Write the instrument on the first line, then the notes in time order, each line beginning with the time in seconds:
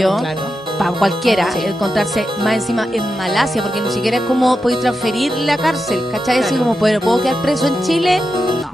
harpsichord
Already playing: G#4 B4
0.06 E3
0.21 D#3
0.37 C#3 G#4 C#5
0.66 D#3 G#4 B4
0.94 E3 A#4 C#5
1.11 G#4 B4
1.25 F#3 F#4 A#4
1.42 D#4 F#4
1.54 E3 E4 G#4
1.83 D#3 F#4 A#4
1.98 G#4 B4
2.11 C#3 A#4 C#5
2.28 G#4 B4
2.39 B2 G4 A#4
2.69 A#2
2.98 C#3 E4 G#4
3.28 D#3 D#4 G4
3.57 C#3 G4 A#4
3.73 A#4 C#5
3.84 B2 G#4 B4
4.14 A#2 A#4 C#5
4.42 G#2
4.71 B2 B4 D#5
5.01 C#3 F#4 A#4
5.30 D#3 G#4 B4
5.58 E3 A#4 C#5
5.75 C#5 E5
5.87 B2 B4 D#5
6.15 C#3 A#4 C#5
6.31 F#4 A#4
6.43 D#3 G#4 B4
6.72 E3
7.01 F#3 F#4 A#4
7.17 G#4 B4
7.30 E3 G#4 C#5
7.45 D#3
7.60 E3 G#4 B4
7.74 F#3
7.89 E3
8.03 D#3
8.18 C#3 F#4 A#4
8.33 A#2 D#4 F#4
8.48 B2 E4 G#4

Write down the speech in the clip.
yo. claro. Para cualquiera, Sí. encontrarse más encima en Malasia, porque ni siquiera es como podéis transferir la cárcel, ¿cachai? Así Claro. como, ¿puedo, ¿puedo quedar preso en Chile? No.